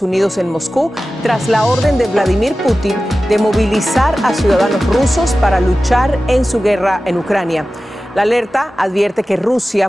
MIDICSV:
0, 0, Header, 1, 11, 480
1, 0, Start_track
1, 0, Key_signature, 5, "major"
1, 0, Tempo, 425532
1, 148, Time_signature, 4, 2, 24, 8
1, 11141, End_track
2, 0, Start_track
2, 0, Title_t, "Synth pluck"
2, 0, Program_c, 0, 84
2, 2067, Note_on_c, 0, 78, 96
2, 2068, Note_on_c, 0, 66, 74
2, 2315, Note_off_c, 0, 78, 0
2, 2316, Note_off_c, 0, 66, 0
2, 2441, Note_on_c, 0, 68, 74
2, 2442, Note_on_c, 0, 80, 89
2, 2687, Note_off_c, 0, 68, 0
2, 2688, Note_off_c, 0, 80, 0
2, 3269, Note_on_c, 0, 68, 78
2, 3270, Note_on_c, 0, 80, 91
2, 3903, Note_off_c, 0, 68, 0
2, 3903, Note_off_c, 0, 80, 0
2, 3987, Note_on_c, 0, 68, 76
2, 3988, Note_on_c, 0, 80, 99
2, 4236, Note_off_c, 0, 68, 0
2, 4236, Note_off_c, 0, 80, 0
2, 4360, Note_on_c, 0, 70, 76
2, 4361, Note_on_c, 0, 82, 94
2, 4607, Note_off_c, 0, 70, 0
2, 4607, Note_off_c, 0, 82, 0
2, 5188, Note_on_c, 0, 70, 78
2, 5189, Note_on_c, 0, 82, 92
2, 5668, Note_off_c, 0, 70, 0
2, 5668, Note_off_c, 0, 82, 0
2, 5669, Note_on_c, 0, 83, 91
2, 9301, Note_off_c, 0, 83, 0
2, 11141, End_track
3, 0, Start_track
3, 0, Title_t, "Synth pluck"
3, 0, Program_c, 1, 84
3, 2068, Note_on_c, 1, 75, 78
3, 2409, Note_off_c, 1, 75, 0
3, 2440, Note_on_c, 1, 75, 102
3, 2888, Note_off_c, 1, 75, 0
3, 2921, Note_on_c, 1, 78, 86
3, 3147, Note_off_c, 1, 78, 0
3, 3268, Note_on_c, 1, 80, 98
3, 3609, Note_off_c, 1, 80, 0
3, 3640, Note_on_c, 1, 76, 100
3, 3962, Note_off_c, 1, 76, 0
3, 3987, Note_on_c, 1, 76, 80
3, 4328, Note_off_c, 1, 76, 0
3, 4361, Note_on_c, 1, 64, 104
3, 4809, Note_off_c, 1, 64, 0
3, 4841, Note_on_c, 1, 80, 86
3, 5067, Note_off_c, 1, 80, 0
3, 5189, Note_on_c, 1, 82, 98
3, 5529, Note_off_c, 1, 82, 0
3, 5561, Note_on_c, 1, 78, 104
3, 5668, Note_off_c, 1, 78, 0
3, 5668, Note_on_c, 1, 75, 97
3, 9300, Note_off_c, 1, 75, 0
3, 11141, End_track
4, 0, Start_track
4, 0, Title_t, "Supersaw synth"
4, 0, Program_c, 2, 81
4, 2068, Note_on_c, 2, 59, 70
4, 2069, Note_on_c, 2, 66, 65
4, 2069, Note_on_c, 2, 70, 66
4, 2069, Note_on_c, 2, 73, 64
4, 2069, Note_on_c, 2, 75, 78
4, 2409, Note_off_c, 2, 59, 0
4, 2409, Note_off_c, 2, 66, 0
4, 2409, Note_off_c, 2, 70, 0
4, 2409, Note_off_c, 2, 73, 0
4, 2409, Note_off_c, 2, 75, 0
4, 2440, Note_on_c, 2, 59, 89
4, 2440, Note_on_c, 2, 66, 82
4, 2440, Note_on_c, 2, 70, 82
4, 2440, Note_on_c, 2, 73, 84
4, 2440, Note_on_c, 2, 75, 101
4, 2888, Note_off_c, 2, 59, 0
4, 2888, Note_off_c, 2, 70, 0
4, 2888, Note_off_c, 2, 73, 0
4, 2888, Note_off_c, 2, 75, 0
4, 2889, Note_off_c, 2, 66, 0
4, 2922, Note_on_c, 2, 54, 76
4, 2922, Note_on_c, 2, 70, 68
4, 2923, Note_on_c, 2, 66, 67
4, 2923, Note_on_c, 2, 68, 69
4, 2923, Note_on_c, 2, 78, 82
4, 3147, Note_off_c, 2, 54, 0
4, 3147, Note_off_c, 2, 66, 0
4, 3147, Note_off_c, 2, 68, 0
4, 3147, Note_off_c, 2, 70, 0
4, 3147, Note_off_c, 2, 78, 0
4, 3268, Note_on_c, 2, 68, 76
4, 3268, Note_on_c, 2, 80, 96
4, 3269, Note_on_c, 2, 54, 85
4, 3269, Note_on_c, 2, 66, 79
4, 3269, Note_on_c, 2, 70, 79
4, 3609, Note_off_c, 2, 54, 0
4, 3609, Note_off_c, 2, 66, 0
4, 3609, Note_off_c, 2, 68, 0
4, 3609, Note_off_c, 2, 70, 0
4, 3609, Note_off_c, 2, 80, 0
4, 3641, Note_on_c, 2, 66, 77
4, 3641, Note_on_c, 2, 68, 80
4, 3641, Note_on_c, 2, 70, 80
4, 3641, Note_on_c, 2, 76, 92
4, 3642, Note_on_c, 2, 54, 86
4, 3962, Note_off_c, 2, 66, 0
4, 3962, Note_off_c, 2, 68, 0
4, 3962, Note_off_c, 2, 70, 0
4, 3962, Note_off_c, 2, 76, 0
4, 3963, Note_off_c, 2, 54, 0
4, 3988, Note_on_c, 2, 61, 72
4, 3988, Note_on_c, 2, 68, 65
4, 3988, Note_on_c, 2, 71, 65
4, 3988, Note_on_c, 2, 76, 84
4, 3989, Note_on_c, 2, 75, 66
4, 4329, Note_off_c, 2, 61, 0
4, 4329, Note_off_c, 2, 68, 0
4, 4329, Note_off_c, 2, 71, 0
4, 4329, Note_off_c, 2, 75, 0
4, 4329, Note_off_c, 2, 76, 0
4, 4361, Note_on_c, 2, 61, 90
4, 4361, Note_on_c, 2, 71, 86
4, 4362, Note_on_c, 2, 68, 84
4, 4362, Note_on_c, 2, 75, 84
4, 4362, Note_on_c, 2, 76, 104
4, 4809, Note_off_c, 2, 61, 0
4, 4809, Note_off_c, 2, 68, 0
4, 4809, Note_off_c, 2, 71, 0
4, 4809, Note_off_c, 2, 75, 0
4, 4809, Note_off_c, 2, 76, 0
4, 4840, Note_on_c, 2, 51, 76
4, 4840, Note_on_c, 2, 63, 67
4, 4840, Note_on_c, 2, 70, 70
4, 4840, Note_on_c, 2, 73, 67
4, 4841, Note_on_c, 2, 80, 85
4, 5066, Note_off_c, 2, 51, 0
4, 5066, Note_off_c, 2, 63, 0
4, 5066, Note_off_c, 2, 70, 0
4, 5066, Note_off_c, 2, 73, 0
4, 5067, Note_off_c, 2, 80, 0
4, 5188, Note_on_c, 2, 51, 86
4, 5188, Note_on_c, 2, 63, 84
4, 5188, Note_on_c, 2, 82, 98
4, 5189, Note_on_c, 2, 70, 82
4, 5189, Note_on_c, 2, 73, 80
4, 5529, Note_off_c, 2, 51, 0
4, 5529, Note_off_c, 2, 63, 0
4, 5529, Note_off_c, 2, 70, 0
4, 5529, Note_off_c, 2, 73, 0
4, 5529, Note_off_c, 2, 82, 0
4, 5563, Note_on_c, 2, 51, 91
4, 5563, Note_on_c, 2, 63, 81
4, 5563, Note_on_c, 2, 70, 83
4, 5563, Note_on_c, 2, 73, 83
4, 5564, Note_on_c, 2, 78, 100
4, 5657, Note_off_c, 2, 70, 0
4, 5657, Note_off_c, 2, 73, 0
4, 5669, Note_off_c, 2, 51, 0
4, 5669, Note_off_c, 2, 63, 0
4, 5669, Note_off_c, 2, 78, 0
4, 5670, Note_on_c, 2, 73, 78
4, 5671, Note_on_c, 2, 59, 83
4, 5671, Note_on_c, 2, 66, 75
4, 5671, Note_on_c, 2, 70, 82
4, 5671, Note_on_c, 2, 75, 91
4, 9302, Note_off_c, 2, 73, 0
4, 9303, Note_off_c, 2, 59, 0
4, 9303, Note_off_c, 2, 66, 0
4, 9303, Note_off_c, 2, 70, 0
4, 9303, Note_off_c, 2, 75, 0
4, 11141, End_track
5, 0, Start_track
5, 0, Title_t, "Clean electric guitar"
5, 0, Program_c, 3, 27
5, 125, Note_on_c, 3, 47, 71
5, 135, Note_on_c, 3, 59, 66
5, 147, Note_on_c, 3, 63, 65
5, 158, Note_on_c, 3, 70, 66
5, 170, Note_on_c, 3, 73, 80
5, 1053, Note_off_c, 3, 47, 0
5, 1059, Note_off_c, 3, 59, 0
5, 1065, Note_off_c, 3, 63, 0
5, 1070, Note_off_c, 3, 70, 0
5, 1076, Note_off_c, 3, 73, 0
5, 1085, Note_on_c, 3, 54, 71
5, 1096, Note_on_c, 3, 61, 67
5, 1108, Note_on_c, 3, 64, 67
5, 1120, Note_on_c, 3, 68, 68
5, 1131, Note_on_c, 3, 70, 82
5, 2014, Note_off_c, 3, 54, 0
5, 2019, Note_off_c, 3, 61, 0
5, 2025, Note_off_c, 3, 64, 0
5, 2031, Note_off_c, 3, 68, 0
5, 2036, Note_off_c, 3, 70, 0
5, 2045, Note_on_c, 3, 47, 76
5, 2056, Note_on_c, 3, 59, 68
5, 2067, Note_on_c, 3, 61, 69
5, 2077, Note_on_c, 3, 63, 69
5, 2089, Note_on_c, 3, 70, 86
5, 2973, Note_off_c, 3, 47, 0
5, 2979, Note_off_c, 3, 59, 0
5, 2984, Note_off_c, 3, 61, 0
5, 2990, Note_off_c, 3, 63, 0
5, 2996, Note_off_c, 3, 70, 0
5, 3004, Note_on_c, 3, 54, 80
5, 3016, Note_on_c, 3, 61, 72
5, 3028, Note_on_c, 3, 64, 71
5, 3039, Note_on_c, 3, 68, 72
5, 3051, Note_on_c, 3, 70, 84
5, 3933, Note_off_c, 3, 54, 0
5, 3939, Note_off_c, 3, 61, 0
5, 3945, Note_off_c, 3, 64, 0
5, 3950, Note_off_c, 3, 68, 0
5, 3956, Note_off_c, 3, 70, 0
5, 3964, Note_on_c, 3, 49, 77
5, 3976, Note_on_c, 3, 61, 74
5, 3998, Note_on_c, 3, 64, 73
5, 4008, Note_on_c, 3, 71, 86
5, 4893, Note_off_c, 3, 49, 0
5, 4899, Note_off_c, 3, 61, 0
5, 4910, Note_off_c, 3, 64, 0
5, 4915, Note_off_c, 3, 71, 0
5, 4926, Note_on_c, 3, 51, 80
5, 4936, Note_on_c, 3, 58, 73
5, 4948, Note_on_c, 3, 61, 74
5, 4959, Note_on_c, 3, 66, 74
5, 4971, Note_on_c, 3, 75, 92
5, 5635, Note_on_c, 3, 47, 83
5, 5647, Note_off_c, 3, 58, 0
5, 5652, Note_on_c, 3, 59, 78
5, 5655, Note_off_c, 3, 61, 0
5, 5657, Note_off_c, 3, 51, 0
5, 5668, Note_on_c, 3, 61, 78
5, 5673, Note_off_c, 3, 66, 0
5, 5679, Note_off_c, 3, 75, 0
5, 5686, Note_on_c, 3, 63, 81
5, 5703, Note_on_c, 3, 66, 97
5, 9267, Note_off_c, 3, 47, 0
5, 9283, Note_off_c, 3, 59, 0
5, 9300, Note_off_c, 3, 61, 0
5, 9318, Note_off_c, 3, 63, 0
5, 9335, Note_off_c, 3, 66, 0
5, 11141, End_track
6, 0, Start_track
6, 0, Title_t, "Analog synth pad"
6, 0, Program_c, 4, 89
6, 148, Note_on_c, 4, 59, 64
6, 148, Note_on_c, 4, 63, 65
6, 148, Note_on_c, 4, 70, 76
6, 149, Note_on_c, 4, 54, 69
6, 1094, Note_off_c, 4, 54, 0
6, 1098, Note_off_c, 4, 59, 0
6, 1098, Note_off_c, 4, 63, 0
6, 1098, Note_off_c, 4, 70, 0
6, 1108, Note_on_c, 4, 54, 73
6, 1108, Note_on_c, 4, 58, 65
6, 1108, Note_on_c, 4, 64, 66
6, 1108, Note_on_c, 4, 68, 80
6, 2058, Note_off_c, 4, 54, 0
6, 2058, Note_off_c, 4, 58, 0
6, 2058, Note_off_c, 4, 64, 0
6, 2058, Note_off_c, 4, 68, 0
6, 2070, Note_on_c, 4, 70, 67
6, 2071, Note_on_c, 4, 51, 71
6, 2071, Note_on_c, 4, 59, 65
6, 2071, Note_on_c, 4, 66, 85
6, 3019, Note_off_c, 4, 70, 0
6, 3020, Note_off_c, 4, 51, 0
6, 3020, Note_off_c, 4, 59, 0
6, 3028, Note_on_c, 4, 56, 70
6, 3030, Note_on_c, 4, 52, 77
6, 3030, Note_on_c, 4, 58, 66
6, 3970, Note_off_c, 4, 66, 0
6, 3979, Note_off_c, 4, 56, 0
6, 3979, Note_off_c, 4, 58, 0
6, 3987, Note_on_c, 4, 59, 68
6, 3988, Note_on_c, 4, 49, 73
6, 4930, Note_off_c, 4, 52, 0
6, 4938, Note_off_c, 4, 59, 0
6, 5651, Note_off_c, 4, 49, 0
6, 5667, Note_on_c, 4, 54, 71
6, 5667, Note_on_c, 4, 63, 86
6, 5667, Note_on_c, 4, 66, 73
6, 5668, Note_on_c, 4, 47, 77
6, 9299, Note_off_c, 4, 54, 0
6, 9299, Note_off_c, 4, 63, 0
6, 9299, Note_off_c, 4, 66, 0
6, 9300, Note_off_c, 4, 47, 0
6, 11141, End_track
7, 0, Start_track
7, 0, Title_t, "808-style bass"
7, 0, Program_c, 5, 38
7, 2068, Note_on_c, 5, 35, 90
7, 3006, Note_off_c, 5, 35, 0
7, 3027, Note_on_c, 5, 30, 91
7, 3966, Note_off_c, 5, 30, 0
7, 3988, Note_on_c, 5, 37, 92
7, 4926, Note_off_c, 5, 37, 0
7, 4947, Note_on_c, 5, 39, 94
7, 5661, Note_off_c, 5, 39, 0
7, 5667, Note_on_c, 5, 35, 100
7, 7302, Note_off_c, 5, 35, 0
7, 11141, End_track
8, 0, Start_track
8, 0, Title_t, "Impact"
8, 0, Program_c, 6, 103
8, 5669, Note_on_c, 6, 60, 67
8, 9346, Note_off_c, 6, 60, 0
8, 11141, End_track
9, 0, Start_track
9, 0, Title_t, "Reverse cymbal"
9, 0, Program_c, 7, 119
9, 1108, Note_on_c, 7, 60, 71
9, 2068, Note_off_c, 7, 60, 0
9, 11141, End_track
10, 0, Start_track
10, 0, Title_t, "Riser"
10, 0, Program_c, 8, 103
10, 2068, Note_on_c, 8, 60, 75
10, 5668, Note_off_c, 8, 60, 0
10, 11141, End_track
11, 0, Start_track
11, 0, Title_t, "Drums"
11, 1108, Note_on_c, 9, 39, 107
11, 1108, Note_on_c, 9, 48, 54
11, 1220, Note_off_c, 9, 39, 0
11, 1220, Note_off_c, 9, 48, 0
11, 1242, Note_on_c, 9, 48, 53
11, 1348, Note_off_c, 9, 48, 0
11, 1348, Note_on_c, 9, 48, 65
11, 1461, Note_off_c, 9, 48, 0
11, 1481, Note_on_c, 9, 47, 63
11, 1588, Note_off_c, 9, 47, 0
11, 1588, Note_on_c, 9, 47, 78
11, 1701, Note_off_c, 9, 47, 0
11, 1721, Note_on_c, 9, 47, 74
11, 1828, Note_on_c, 9, 45, 91
11, 1834, Note_off_c, 9, 47, 0
11, 1941, Note_off_c, 9, 45, 0
11, 1960, Note_on_c, 9, 45, 83
11, 2067, Note_on_c, 9, 36, 97
11, 2068, Note_on_c, 9, 38, 48
11, 2068, Note_on_c, 9, 42, 82
11, 2073, Note_off_c, 9, 45, 0
11, 2180, Note_off_c, 9, 36, 0
11, 2181, Note_off_c, 9, 38, 0
11, 2181, Note_off_c, 9, 42, 0
11, 2307, Note_on_c, 9, 42, 63
11, 2420, Note_off_c, 9, 42, 0
11, 2547, Note_on_c, 9, 36, 91
11, 2548, Note_on_c, 9, 38, 50
11, 2548, Note_on_c, 9, 42, 82
11, 2660, Note_off_c, 9, 36, 0
11, 2661, Note_off_c, 9, 38, 0
11, 2661, Note_off_c, 9, 42, 0
11, 2788, Note_on_c, 9, 42, 64
11, 2900, Note_off_c, 9, 42, 0
11, 3027, Note_on_c, 9, 36, 94
11, 3028, Note_on_c, 9, 38, 55
11, 3028, Note_on_c, 9, 42, 77
11, 3140, Note_off_c, 9, 36, 0
11, 3140, Note_off_c, 9, 38, 0
11, 3140, Note_off_c, 9, 42, 0
11, 3267, Note_on_c, 9, 42, 66
11, 3380, Note_off_c, 9, 42, 0
11, 3507, Note_on_c, 9, 38, 63
11, 3507, Note_on_c, 9, 42, 80
11, 3508, Note_on_c, 9, 36, 95
11, 3620, Note_off_c, 9, 36, 0
11, 3620, Note_off_c, 9, 38, 0
11, 3620, Note_off_c, 9, 42, 0
11, 3748, Note_on_c, 9, 42, 51
11, 3814, Note_off_c, 9, 42, 0
11, 3814, Note_on_c, 9, 42, 65
11, 3927, Note_off_c, 9, 42, 0
11, 3987, Note_on_c, 9, 38, 76
11, 3987, Note_on_c, 9, 42, 83
11, 3988, Note_on_c, 9, 36, 99
11, 4100, Note_off_c, 9, 38, 0
11, 4100, Note_off_c, 9, 42, 0
11, 4101, Note_off_c, 9, 36, 0
11, 4228, Note_on_c, 9, 38, 75
11, 4228, Note_on_c, 9, 42, 68
11, 4340, Note_off_c, 9, 38, 0
11, 4340, Note_off_c, 9, 42, 0
11, 4467, Note_on_c, 9, 36, 97
11, 4467, Note_on_c, 9, 38, 83
11, 4467, Note_on_c, 9, 42, 82
11, 4580, Note_off_c, 9, 36, 0
11, 4580, Note_off_c, 9, 38, 0
11, 4580, Note_off_c, 9, 42, 0
11, 4708, Note_on_c, 9, 38, 87
11, 4708, Note_on_c, 9, 42, 67
11, 4821, Note_off_c, 9, 38, 0
11, 4821, Note_off_c, 9, 42, 0
11, 4948, Note_on_c, 9, 36, 96
11, 4949, Note_on_c, 9, 38, 90
11, 4949, Note_on_c, 9, 42, 81
11, 5060, Note_off_c, 9, 36, 0
11, 5062, Note_off_c, 9, 38, 0
11, 5062, Note_off_c, 9, 42, 0
11, 5082, Note_on_c, 9, 38, 84
11, 5190, Note_off_c, 9, 38, 0
11, 5190, Note_on_c, 9, 38, 94
11, 5190, Note_on_c, 9, 42, 70
11, 5302, Note_off_c, 9, 38, 0
11, 5302, Note_off_c, 9, 42, 0
11, 5323, Note_on_c, 9, 38, 90
11, 5428, Note_on_c, 9, 36, 96
11, 5430, Note_off_c, 9, 38, 0
11, 5430, Note_on_c, 9, 38, 100
11, 5430, Note_on_c, 9, 42, 85
11, 5541, Note_off_c, 9, 36, 0
11, 5543, Note_off_c, 9, 38, 0
11, 5543, Note_off_c, 9, 42, 0
11, 5563, Note_on_c, 9, 38, 92
11, 5668, Note_on_c, 9, 36, 114
11, 5669, Note_on_c, 9, 49, 90
11, 5675, Note_off_c, 9, 38, 0
11, 5781, Note_off_c, 9, 36, 0
11, 5782, Note_off_c, 9, 49, 0
11, 11141, End_track
0, 0, End_of_file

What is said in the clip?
Unidos en Moscú tras la orden de Vladimir Putin de movilizar a ciudadanos rusos para luchar en su guerra en Ucrania. La alerta advierte que Rusia